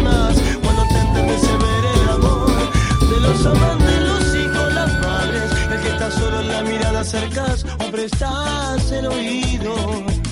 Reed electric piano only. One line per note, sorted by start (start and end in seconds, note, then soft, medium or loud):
0.00 0.40 D4 medium
0.00 0.41 F#4 medium
0.00 0.40 C#5 loud
1.16 1.58 D4 medium
1.16 1.58 F#4 medium
1.16 1.58 C#5 medium
1.96 2.51 F#4 medium
1.96 2.51 G4 medium
1.96 2.51 B4 medium
3.28 3.69 F#4 medium
3.28 3.69 G4 medium
3.28 3.69 B4 medium
3.78 7.00 D4 medium
3.78 7.02 F#4 medium
3.82 7.04 C#5 medium